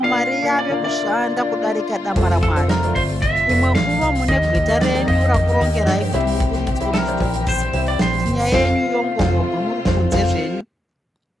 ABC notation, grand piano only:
X:1
M:4/4
L:1/16
Q:1/4=113
K:F
V:1 name="Grand piano"
[B,DFBd]2 z [B,DFBd] z [B,DFBf] [B,DFBe]3 z [B,DFBd]4 z2 | [A,CFAc]2 z [A,CFAc] z [A,CFAd] [A,CFd]3 z [A,CFAd]4 z2 | [B,_EGB_e]2 z [B,EGBe] z [B,EGBe] [B,EGBf]3 z [B,EGBe]4 [C=EGc=e]2- | [CEGce]2 z [CEGce] z [CEGcd] [CEGcg]3 z [CEGce]4 z2 |
[CFAcf]2 z3 [CFAc]2 z3 [CFAcf]2 [CFAcf]2 z2 |]
V:2 name="Grand piano" clef=bass
B,,6 z8 z2 | z16 | _E,6 z8 C,2- | C,4 z12 |
z16 |]